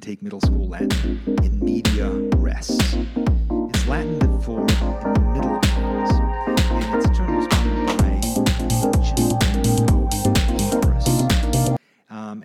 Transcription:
0.42 G#3 C4 D4 G4, kick
0.66 tambourine
0.80 G#3 C4 D4 G4, tambourine
0.90 kick, snare
1.03 G#3 C4 D4 F4
1.27 G#3 C4 D4 A#4
1.38 kick
1.61 G#3 C4 D4 F4, tambourine
1.75 tambourine
1.85 kick, snare
1.98 G#3 C4 D4 A#4
2.32 A#3 C4 D#4 G4, kick
2.56 tambourine
2.68 A#3 C4 D#4 G4, tambourine
2.79 kick, snare
2.92 A#3 C4 D#4 F4
3.03 tambourine
3.16 A#3 C4 D#4 A#4
3.27 kick
3.50 A#3 D4 D#4 F4, tambourine
3.64 tambourine
3.74 kick, snare
3.87 A#3 D4 D#4 A#4
4.11 tambourine
4.21 G#3 C4 D4 G4 G#4 C5 D5 G5 A#5, kick
4.34 tambourine
4.45 tambourine
4.58 G#3 C4 D4 G4, tambourine
4.68 kick, snare
4.81 G#3 C4 D4 F4
4.92 tambourine
5.05 G#3 C4 D4 A#4, tambourine
5.15 kick
5.29 tambourine
5.39 G#3 C4 D4 F4, tambourine
5.52 tambourine
5.63 kick, snare
5.76 G#3 C4 D4 A#4
5.86 tambourine
6.00 tambourine
6.09 A#3 C4 D#4 G4, kick
6.23 tambourine
6.33 tambourine
6.47 A#3 C4 D#4 G4, tambourine
6.57 kick, snare
6.70 A#3 C4 D#4 F4, tambourine
6.81 snare, tambourine
6.93 A#3 C4 D#4 A#4, tambourine
7.04 F4 D5, kick, tambourine
7.18 tambourine
7.27 A#3 D4 D#4 F4, tambourine
7.42 tambourine
7.52 kick, snare, clap
7.64 A#3 D4 D#4 A#4, tambourine
7.76 tambourine
7.88 clap, tambourine
7.98 A#1 G#3 C4 D4 G4 G#4 C5 G5, kick, closed hi-hat
8.22 A#2, open hi-hat
8.36 A#2 G#3 C4 D4 G4, closed hi-hat
8.46 A#1, kick, snare, closed hi-hat
8.59 G#3 C4 D4 F4, closed hi-hat
8.70 A#2, open hi-hat
8.82 G#3 C4 D4 A#4, closed hi-hat
8.93 A#1, kick, closed hi-hat
9.16 A#2 G#3 C4 D4 F4, open hi-hat
9.30 A#2, closed hi-hat
9.41 A#1, kick, snare, closed hi-hat
9.53 G#3 C4 D4 A#4, closed hi-hat
9.64 A#2, open hi-hat
9.78 A#2, closed hi-hat
9.88 G#1 A#3 C4 D#4 G4 A#4, kick, closed hi-hat
10.01 G#2
10.11 G#2, open hi-hat, tambourine
10.24 G#2 A#3 C4 D#4 G4, closed hi-hat, tambourine
10.35 G#1, kick, snare, closed hi-hat
10.48 A#3 C4 D#4 F4, closed hi-hat
10.59 G#2, open hi-hat, tambourine
10.72 A#3 C4 D#4 A#4, closed hi-hat
10.82 C2 D#3 D5 F5, kick, closed hi-hat
10.96 tambourine
11.06 C3 A#3 D4 D#4 F4, open hi-hat, tambourine
11.19 C3, closed hi-hat
11.30 C2, kick, snare, closed hi-hat
11.43 A#3 D4 D#4 A#4, closed hi-hat
11.53 C3, open hi-hat, tambourine
11.66 C3, closed hi-hat, tambourine

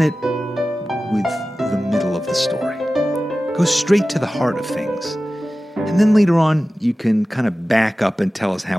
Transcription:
Already playing: B3 D4 B5
0.22 B2 D4 F4 B4
0.56 B3 D5
0.90 B2 G5
1.25 B3 F5
1.59 C3 C4 E4 E5
1.93 C4 D5
2.27 C3 C5
2.45 D5
2.61 C4 E5
2.80 C5
2.95 D3 B3 D4 D5
3.14 B4
3.30 D4 C5
3.48 A4
3.65 D3 B4
3.99 D4 E5
4.33 D3 C4 D4 D5
4.53 B4
4.69 D4 C5
4.87 B4
5.04 D3 A4
5.42 D4
5.76 G2 D3 B3 D4 G4

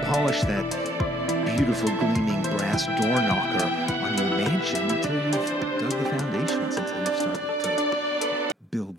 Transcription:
Already playing: B1 F#3 B3 D4 A4 B4 D5 E5
0.13 D5, closed hi-hat
0.28 A4, closed hi-hat
0.42 A1 E3 E4 D5, kick, closed hi-hat
0.57 C4 E4
0.71 E4 C5, closed hi-hat
0.86 closed hi-hat
1.00 E4 C5, kick
1.28 E4 E5, closed hi-hat
1.43 E4 E5
1.58 E4, kick, closed hi-hat
1.72 C5
1.87 A5 C6, closed hi-hat
2.01 E4
2.15 E4 C6, kick, closed hi-hat
2.30 E4
2.44 C5, closed hi-hat
2.59 closed hi-hat
2.73 E1 E4 G5, kick, closed hi-hat
2.85 B3 E4
3.02 E5, closed hi-hat
3.16 G4 B4, closed hi-hat
3.31 E4, kick
3.45 E4
3.59 E4 G5, closed hi-hat
3.88 E4 B4 F#5, kick, closed hi-hat
4.17 E4 B4, closed hi-hat
4.32 E4
4.46 E4 E5, kick, cross-stick, closed hi-hat
4.61 B4
4.75 E5, closed hi-hat
4.89 E4, closed hi-hat
5.04 C2 D4 D5, kick, closed hi-hat
5.33 G4 C5 D5, closed hi-hat
5.44 C4, closed hi-hat
5.62 D4, kick
5.72 D5
5.76 D4
5.91 G4, closed hi-hat
6.05 G4
6.19 D4, kick, closed hi-hat
6.34 D4
6.48 D4 C5, closed hi-hat
6.77 D4 G4, kick, cross-stick, closed hi-hat
7.06 D4 D5, closed hi-hat
7.20 D4, closed hi-hat
7.35 B1 F#3 D4 D5, kick, closed hi-hat
7.49 B3 A4
7.64 A4, closed hi-hat
7.78 D4, closed hi-hat
7.92 D4, kick
8.21 A4 B4, closed hi-hat

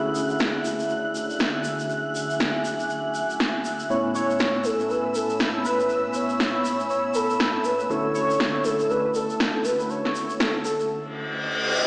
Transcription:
Already playing: D3 A3 C#4 E4 F#4 G#4 C#5 E5 G#5 B5 F#6
0.15 shaker
0.29 shaker
0.39 snare, shaker
0.65 shaker
0.79 shaker
0.90 shaker
1.15 shaker
1.30 shaker
1.39 snare, shaker
1.64 shaker
1.79 shaker
1.90 D6, shaker
2.15 shaker
2.30 shaker
2.40 snare
2.65 shaker
2.79 shaker
2.90 shaker
3.14 shaker
3.30 shaker
3.40 snare, shaker
3.65 shaker
3.79 shaker
3.89 A2 A3 B3 C#4 E4 C#5 E6, shaker
4.15 C#5, shaker
4.30 shaker
4.39 snare, shaker
4.64 A4, shaker
4.70 B5
4.80 shaker
4.90 B4, shaker
5.05 B4
5.15 A4, shaker
5.29 shaker
5.39 snare, shaker
5.65 B4, shaker
5.80 shaker
5.89 shaker
6.14 C#5, shaker
6.29 shaker
6.40 snare, shaker
6.65 shaker
6.80 shaker
6.90 C#5, shaker
7.14 A4, shaker
7.30 shaker
7.40 snare, shaker
7.64 B4, shaker
7.80 shaker
7.89 D3 A3 C#4 E4 F#4 A4 C#5 E5, shaker
8.15 C#5, shaker
8.30 shaker
8.40 A3, snare, shaker
8.65 A4, shaker
8.79 shaker
8.90 B4, shaker
9.05 B4
9.14 A4, shaker
9.30 shaker
9.40 snare, shaker
9.65 B4, shaker
9.80 shaker
9.90 C#5, shaker
10.05 snare
10.15 shaker
10.30 shaker
10.40 A4, snare, shaker
10.65 A4, shaker
10.80 shaker
10.90 reverse cymbal

